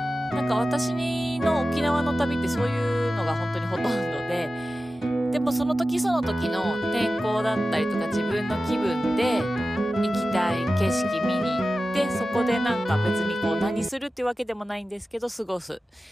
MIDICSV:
0, 0, Header, 1, 3, 480
1, 0, Start_track
1, 0, Key_signature, 4, "major"
1, 0, Tempo, 733496
1, 934, Time_signature, 6, 3, 24, 8
1, 934, Tempo, 765306
1, 1894, Tempo, 826446
1, 3334, Tempo, 783290
1, 4294, Tempo, 735294
1, 8786, End_track
2, 0, Start_track
2, 0, Title_t, "Oboe"
2, 0, Program_c, 0, 68
2, 0, Note_on_c, 0, 78, 81
2, 201, Note_on_c, 0, 75, 69
2, 211, Note_off_c, 0, 78, 0
2, 685, Note_off_c, 0, 75, 0
2, 918, Note_on_c, 0, 73, 80
2, 1173, Note_on_c, 0, 71, 67
2, 1182, Note_off_c, 0, 73, 0
2, 1641, Note_on_c, 0, 64, 73
2, 1651, Note_off_c, 0, 71, 0
2, 2364, Note_on_c, 0, 68, 65
2, 2373, Note_off_c, 0, 64, 0
2, 3091, Note_off_c, 0, 68, 0
2, 3822, Note_on_c, 0, 71, 80
2, 4414, Note_on_c, 0, 75, 78
2, 4424, Note_off_c, 0, 71, 0
2, 4535, Note_off_c, 0, 75, 0
2, 4539, Note_on_c, 0, 73, 80
2, 5027, Note_on_c, 0, 71, 80
2, 5037, Note_off_c, 0, 73, 0
2, 5149, Note_on_c, 0, 68, 69
2, 5158, Note_off_c, 0, 71, 0
2, 5267, Note_on_c, 0, 69, 80
2, 5277, Note_off_c, 0, 68, 0
2, 5731, Note_off_c, 0, 69, 0
2, 5735, Note_on_c, 0, 69, 82
2, 5860, Note_on_c, 0, 66, 74
2, 5870, Note_off_c, 0, 69, 0
2, 5962, Note_on_c, 0, 68, 83
2, 5972, Note_off_c, 0, 66, 0
2, 6095, Note_on_c, 0, 73, 75
2, 6105, Note_off_c, 0, 68, 0
2, 6203, Note_off_c, 0, 73, 0
2, 6207, Note_on_c, 0, 76, 86
2, 6580, Note_on_c, 0, 73, 82
2, 6590, Note_off_c, 0, 76, 0
2, 6696, Note_on_c, 0, 75, 98
2, 6705, Note_off_c, 0, 73, 0
2, 7180, Note_on_c, 0, 76, 96
2, 7190, Note_off_c, 0, 75, 0
2, 7305, Note_on_c, 0, 75, 85
2, 7315, Note_off_c, 0, 76, 0
2, 7411, Note_on_c, 0, 73, 86
2, 7421, Note_off_c, 0, 75, 0
2, 7889, Note_on_c, 0, 71, 87
2, 7898, Note_off_c, 0, 73, 0
2, 8009, Note_on_c, 0, 69, 80
2, 8019, Note_off_c, 0, 71, 0
2, 8108, Note_off_c, 0, 69, 0
2, 8112, Note_on_c, 0, 71, 94
2, 8651, Note_off_c, 0, 71, 0
2, 8786, End_track
3, 0, Start_track
3, 0, Title_t, "Nylon-string guitar"
3, 0, Program_c, 1, 24
3, 0, Note_on_c, 1, 49, 64
3, 0, Note_on_c, 1, 57, 45
3, 0, Note_on_c, 1, 66, 48
3, 184, Note_off_c, 1, 57, 0
3, 186, Note_off_c, 1, 66, 0
3, 191, Note_off_c, 1, 49, 0
3, 206, Note_on_c, 1, 47, 64
3, 209, Note_on_c, 1, 57, 41
3, 210, Note_on_c, 1, 66, 40
3, 907, Note_off_c, 1, 57, 0
3, 907, Note_off_c, 1, 66, 0
3, 910, Note_off_c, 1, 47, 0
3, 928, Note_on_c, 1, 56, 50
3, 932, Note_on_c, 1, 40, 66
3, 934, Note_on_c, 1, 64, 47
3, 1623, Note_off_c, 1, 56, 0
3, 1625, Note_off_c, 1, 64, 0
3, 1628, Note_off_c, 1, 40, 0
3, 1652, Note_on_c, 1, 45, 55
3, 1652, Note_on_c, 1, 61, 45
3, 1655, Note_on_c, 1, 64, 37
3, 2347, Note_off_c, 1, 61, 0
3, 2348, Note_off_c, 1, 64, 0
3, 2350, Note_off_c, 1, 45, 0
3, 2360, Note_on_c, 1, 47, 52
3, 2363, Note_on_c, 1, 59, 42
3, 2367, Note_on_c, 1, 64, 43
3, 3067, Note_off_c, 1, 47, 0
3, 3067, Note_off_c, 1, 59, 0
3, 3070, Note_off_c, 1, 64, 0
3, 3088, Note_on_c, 1, 59, 39
3, 3091, Note_on_c, 1, 47, 54
3, 3092, Note_on_c, 1, 63, 40
3, 3800, Note_off_c, 1, 59, 0
3, 3802, Note_off_c, 1, 63, 0
3, 3803, Note_off_c, 1, 47, 0
3, 3819, Note_on_c, 1, 40, 66
3, 3937, Note_off_c, 1, 40, 0
3, 3940, Note_on_c, 1, 56, 40
3, 3943, Note_on_c, 1, 64, 44
3, 4048, Note_off_c, 1, 56, 0
3, 4049, Note_off_c, 1, 64, 0
3, 4068, Note_on_c, 1, 56, 47
3, 4175, Note_off_c, 1, 56, 0
3, 4183, Note_on_c, 1, 56, 55
3, 4188, Note_on_c, 1, 64, 53
3, 4284, Note_off_c, 1, 56, 0
3, 4287, Note_off_c, 1, 64, 0
3, 4293, Note_on_c, 1, 56, 49
3, 4297, Note_on_c, 1, 64, 53
3, 4402, Note_off_c, 1, 56, 0
3, 4404, Note_off_c, 1, 64, 0
3, 4414, Note_on_c, 1, 47, 52
3, 4654, Note_on_c, 1, 56, 46
3, 4658, Note_on_c, 1, 64, 53
3, 4764, Note_off_c, 1, 56, 0
3, 4766, Note_off_c, 1, 64, 0
3, 4786, Note_on_c, 1, 56, 55
3, 4801, Note_off_c, 1, 47, 0
3, 4896, Note_off_c, 1, 56, 0
3, 4904, Note_on_c, 1, 56, 42
3, 4907, Note_on_c, 1, 64, 49
3, 5009, Note_off_c, 1, 56, 0
3, 5010, Note_off_c, 1, 64, 0
3, 5023, Note_on_c, 1, 56, 50
3, 5028, Note_on_c, 1, 64, 52
3, 5128, Note_off_c, 1, 56, 0
3, 5130, Note_off_c, 1, 64, 0
3, 5146, Note_on_c, 1, 47, 51
3, 5260, Note_off_c, 1, 47, 0
3, 5270, Note_on_c, 1, 40, 72
3, 5378, Note_off_c, 1, 40, 0
3, 5387, Note_on_c, 1, 59, 45
3, 5390, Note_on_c, 1, 63, 45
3, 5488, Note_off_c, 1, 59, 0
3, 5490, Note_off_c, 1, 63, 0
3, 5503, Note_on_c, 1, 59, 50
3, 5610, Note_off_c, 1, 59, 0
3, 5617, Note_on_c, 1, 59, 53
3, 5621, Note_on_c, 1, 63, 58
3, 5724, Note_off_c, 1, 59, 0
3, 5725, Note_off_c, 1, 63, 0
3, 5739, Note_on_c, 1, 59, 52
3, 5747, Note_on_c, 1, 63, 57
3, 5845, Note_off_c, 1, 59, 0
3, 5849, Note_off_c, 1, 63, 0
3, 5853, Note_on_c, 1, 47, 60
3, 5972, Note_on_c, 1, 40, 67
3, 5975, Note_off_c, 1, 47, 0
3, 6091, Note_off_c, 1, 40, 0
3, 6097, Note_on_c, 1, 56, 46
3, 6101, Note_on_c, 1, 59, 49
3, 6205, Note_off_c, 1, 56, 0
3, 6207, Note_off_c, 1, 59, 0
3, 6224, Note_on_c, 1, 56, 55
3, 6328, Note_off_c, 1, 56, 0
3, 6335, Note_on_c, 1, 56, 48
3, 6340, Note_on_c, 1, 59, 45
3, 6443, Note_off_c, 1, 56, 0
3, 6445, Note_off_c, 1, 59, 0
3, 6453, Note_on_c, 1, 56, 54
3, 6458, Note_on_c, 1, 59, 55
3, 6562, Note_off_c, 1, 56, 0
3, 6564, Note_off_c, 1, 59, 0
3, 6571, Note_on_c, 1, 47, 55
3, 6687, Note_on_c, 1, 42, 73
3, 6693, Note_off_c, 1, 47, 0
3, 6806, Note_on_c, 1, 57, 45
3, 6807, Note_off_c, 1, 42, 0
3, 6811, Note_on_c, 1, 59, 53
3, 6918, Note_off_c, 1, 57, 0
3, 6920, Note_off_c, 1, 59, 0
3, 6930, Note_on_c, 1, 57, 49
3, 7044, Note_off_c, 1, 57, 0
3, 7052, Note_on_c, 1, 57, 52
3, 7056, Note_on_c, 1, 59, 61
3, 7161, Note_off_c, 1, 57, 0
3, 7163, Note_off_c, 1, 59, 0
3, 7172, Note_on_c, 1, 57, 58
3, 7176, Note_on_c, 1, 59, 58
3, 7281, Note_off_c, 1, 57, 0
3, 7284, Note_off_c, 1, 59, 0
3, 7285, Note_on_c, 1, 54, 58
3, 7528, Note_on_c, 1, 57, 51
3, 7531, Note_on_c, 1, 59, 59
3, 7641, Note_off_c, 1, 57, 0
3, 7642, Note_off_c, 1, 59, 0
3, 7650, Note_on_c, 1, 57, 59
3, 7676, Note_off_c, 1, 54, 0
3, 7769, Note_off_c, 1, 57, 0
3, 7776, Note_on_c, 1, 57, 54
3, 7781, Note_on_c, 1, 59, 53
3, 7885, Note_off_c, 1, 57, 0
3, 7886, Note_off_c, 1, 59, 0
3, 7891, Note_on_c, 1, 57, 55
3, 7895, Note_on_c, 1, 59, 60
3, 8001, Note_off_c, 1, 57, 0
3, 8003, Note_off_c, 1, 59, 0
3, 8007, Note_on_c, 1, 54, 56
3, 8130, Note_off_c, 1, 54, 0
3, 8134, Note_on_c, 1, 44, 76
3, 8246, Note_on_c, 1, 56, 50
3, 8250, Note_off_c, 1, 44, 0
3, 8250, Note_on_c, 1, 64, 56
3, 8358, Note_off_c, 1, 56, 0
3, 8359, Note_off_c, 1, 64, 0
3, 8366, Note_on_c, 1, 56, 61
3, 8479, Note_off_c, 1, 56, 0
3, 8486, Note_on_c, 1, 56, 62
3, 8491, Note_on_c, 1, 64, 63
3, 8595, Note_off_c, 1, 56, 0
3, 8598, Note_off_c, 1, 64, 0
3, 8603, Note_on_c, 1, 56, 60
3, 8606, Note_on_c, 1, 64, 67
3, 8716, Note_off_c, 1, 56, 0
3, 8718, Note_off_c, 1, 64, 0
3, 8720, Note_on_c, 1, 52, 61
3, 8786, Note_off_c, 1, 52, 0
3, 8786, End_track
0, 0, End_of_file